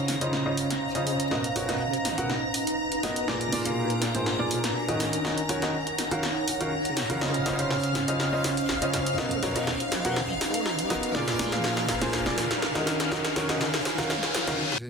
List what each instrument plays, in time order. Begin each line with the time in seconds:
Already playing: grand piano C#3 C#4 F4 C5 F5, ambient pad C#4 C5 D#5 F5, string machine A#5 A#6
0.08 snare, open hi-hat
0.21 grand piano C#3 C#4 F4 C5 D#5, closed hi-hat
0.33 snare
0.46 grand piano C#3 C#4 F4 C5 D#5
0.57 open hi-hat
0.70 snare, closed hi-hat
0.95 grand piano C#3 C#4 F4 C5 D#5, closed hi-hat
1.07 open hi-hat
1.20 closed hi-hat
1.31 grand piano B2 B3 F#4 A#4 D#5, ambient pad D#4, snare
1.44 closed hi-hat
1.52 grand piano B2 B3 F#4 A#4 C#5, ambient pad B4, open hi-hat
1.63 ambient pad A#5
1.69 grand piano B2 B3 F#4 A#4 D#5, snare, closed hi-hat
1.93 closed hi-hat
2.05 snare, open hi-hat
2.18 grand piano B2 B3 F#4 A#4 F#5, closed hi-hat
2.30 snare
2.54 open hi-hat
2.67 closed hi-hat
2.92 closed hi-hat
3.03 grand piano B3 F#4 A#4 D#5, snare, open hi-hat
3.16 closed hi-hat
3.28 grand piano A#2 A#3 F4 G#4 D5, ambient pad D4, snare
3.41 ambient pad G#5, closed hi-hat
3.52 grand piano A#2 A#3 F4 G#4 D5, ambient pad A#4, open hi-hat
3.65 grand piano A#2 A#3 F4 G#4 F5, closed hi-hat
3.90 closed hi-hat
4.02 snare, open hi-hat
4.15 grand piano A#2 A#3 F4 G#4 C5, closed hi-hat
4.26 snare
4.39 grand piano A#2 A#3 F4 G#4 D5
4.51 open hi-hat
4.64 snare, closed hi-hat
4.88 grand piano D#3 C#4 F#4 A#4 D#5, closed hi-hat
5.00 ambient pad D#4, snare, open hi-hat
5.13 ambient pad F#5, closed hi-hat
5.25 grand piano D#3 C#4 F#4 A#4 D#5, snare
5.36 ambient pad C#5, closed hi-hat
5.49 grand piano D#3 C#4 F#4 A#4 C#5, open hi-hat
5.62 grand piano D#3 C#4 F#4 A#4 D#5, snare, closed hi-hat
5.87 closed hi-hat
5.98 snare, open hi-hat
6.11 grand piano D#3 C#4 F#4 A#4 F5, closed hi-hat
6.23 snare
6.48 open hi-hat
6.61 grand piano D#3 C#4 F#4 A#4 F5, closed hi-hat
6.85 closed hi-hat
6.97 snare, open hi-hat
7.10 grand piano C#3 C#4 F#4 A#4 F5, closed hi-hat
7.21 grand piano C#3 C#4 F4 C5 D#5, ambient pad C#4, string machine F5 F6, snare, riser
7.34 closed hi-hat
7.43 grand piano C#3 C#4 F4 C5 D#5, ambient pad D#5, snare, open hi-hat
7.47 ambient pad C5
7.59 grand piano C#3 C#4 F4 C5 F5, closed hi-hat
7.71 snare
7.83 closed hi-hat
7.95 snare, open hi-hat
8.00 ambient pad F5
8.08 grand piano C#3 C#4 F4 C5 D#5, closed hi-hat
8.20 snare
8.33 grand piano C#3 C#4 F4 C5 D#5
8.44 snare, open hi-hat
8.57 closed hi-hat
8.69 snare
8.82 grand piano C#3 C#4 F4 C5 D#5, closed hi-hat
8.94 snare, open hi-hat
9.06 closed hi-hat
9.18 grand piano B2 B3 F#4 A#4 D#5, ambient pad D#4, snare
9.31 closed hi-hat
9.43 grand piano B2 B3 F#4 A#4 C#5, snare, open hi-hat
9.51 ambient pad B4
9.56 grand piano B2 B3 F#4 A#4 D#5, closed hi-hat
9.67 snare
9.78 ambient pad A#5, closed hi-hat
9.92 snare, open hi-hat
10.05 grand piano B2 B3 F#4 A#4 F#5, closed hi-hat
10.16 snare
10.41 snare, open hi-hat
10.54 closed hi-hat
10.66 snare
10.79 closed hi-hat
10.90 grand piano B3 F#4 A#4 D#5, snare, open hi-hat
11.03 closed hi-hat
11.15 grand piano A#2 A#3 F4 G#4 D5, ambient pad D4, snare
11.28 ambient pad A#4, snare, closed hi-hat
11.39 grand piano A#2 A#3 F4 G#4 D5, snare, open hi-hat
11.52 grand piano A#2 A#3 F4 G#4 F5, snare, closed hi-hat
11.64 snare
11.77 snare, closed hi-hat
11.89 snare, open hi-hat
11.93 ambient pad G#5
12.01 grand piano A#2 A#3 F4 G#4 C5, snare, closed hi-hat
12.13 snare
12.26 grand piano A#2 A#3 F4 G#4 D5, snare
12.38 snare, open hi-hat
12.51 snare, closed hi-hat
12.62 snare
12.75 grand piano D#3 C#4 F#4 A#4 D#5, snare, closed hi-hat
12.87 ambient pad D#4, snare, open hi-hat
13.00 ambient pad C#5, snare, closed hi-hat
13.11 grand piano D#3 C#4 F#4 A#4 D#5, snare
13.25 snare, closed hi-hat
13.36 grand piano D#3 C#4 F#4 A#4 C#5, snare, open hi-hat
13.49 grand piano D#3 C#4 F#4 A#4 D#5, snare, closed hi-hat
13.61 snare
13.74 snare, closed hi-hat
13.85 snare, open hi-hat
13.98 grand piano D#3 C#4 F#4 A#4 F5, snare, closed hi-hat
14.10 snare, reverse cymbal
14.23 snare, closed hi-hat
14.35 snare, open hi-hat
14.47 grand piano D#3 C#4 F#4 A#4 F5, snare, closed hi-hat
14.72 snare